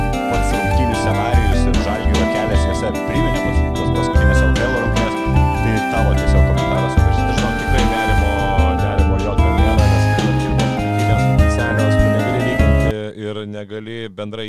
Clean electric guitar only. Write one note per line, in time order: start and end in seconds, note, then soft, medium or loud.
0.14 0.30 C4 medium
0.34 0.50 D4 medium
0.54 0.86 D4 medium
0.93 1.10 E4 medium
1.14 1.30 E4 medium
1.54 1.70 B3 medium
1.75 2.07 D4 medium
2.14 2.47 E4 medium
2.54 2.87 E4 medium
2.94 3.11 D4 medium
3.14 3.31 E4 medium
3.34 3.68 D4 medium
3.75 3.92 E4 medium
3.95 4.11 E4 medium
4.36 4.52 C4 medium
4.56 4.89 D4 medium
4.96 5.29 E4 medium
5.36 5.69 D4 medium
5.76 5.93 C4 medium
5.96 6.13 D4 medium
6.17 6.49 D4 medium
6.57 6.73 E4 medium
6.77 6.94 E4 medium
7.18 7.34 C4 medium
7.37 7.70 D4 medium
7.77 8.10 E4 medium
8.18 8.51 D4 medium
8.59 8.75 C4 medium
8.79 8.95 D4 medium
8.99 9.31 D4 medium
9.39 9.55 E4 medium
9.58 9.74 E4 medium
9.78 10.11 C4 medium
10.18 10.51 D#4 medium
10.58 10.75 C4 medium
10.79 11.12 D#4 medium
11.18 11.35 C4 medium
11.39 11.72 D#4 medium
11.79 12.12 C4 medium
12.19 12.35 D4 medium
12.39 12.56 C4 medium
12.59 12.91 C#4 medium